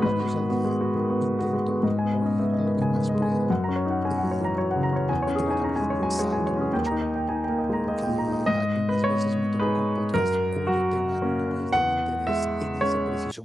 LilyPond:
<<
  \new Staff \with { instrumentName = "Grand piano" } { \time 3/4 \key gis \minor \tempo 4 = 110 b'2~ b'8 r8 | dis''16 gis''16 b'16 dis''16 e''16 dis''16 b'16 gis''16 b'16 dis''16 gis''16 b'16 | fis''16 ais''16 cis''16 fis''16 gis''16 fis''16 cis''16 ais''16 cis''16 fis''16 ais''16 cis''16 | gis''16 cis''16 gis'16 gis''16 ais''16 gis''16 cis''16 gis''16 cis''16 gis''16 cis''16 gis'16 |
g''16 ais''16 dis''16 g''16 gis''16 g''16 dis''16 ais''16 dis''16 g''16 ais''16 dis''16 | dis''8. b'16 cis''4 b'4 | ais'4 fis'4. r8 | fis''4 e''4 cis''4 | }
  \new Staff \with { instrumentName = "Grand piano" } { \time 3/4 \key gis \minor gis,16 <b fis'>16 dis16 <b fis'>16 gis16 <b fis'>16 dis16 <b fis'>8 <b fis'>16 gis16 <b fis'>16 | \tuplet 3/2 { gis,8 b8 cis'8 b8 dis8 cis8 dis8 gis8 b8 } | \tuplet 3/2 { fis,8 cis'8 dis'8 cis'8 fis8 e8 fis8 cis8 cis'8 } | \tuplet 3/2 { e,8 cis'8 dis'8 cis'8 gis8 fis8 gis8 e8 cis'8 } |
\tuplet 3/2 { dis,8 dis'4 dis'8 ais8 gis8 ais8 ais,8 dis'8 } | gis,4 b4 <dis' gis'>4 | fis,4 fis4 <ais cis'>4 | e,4 gis4 <gis cis'>4 | }
>>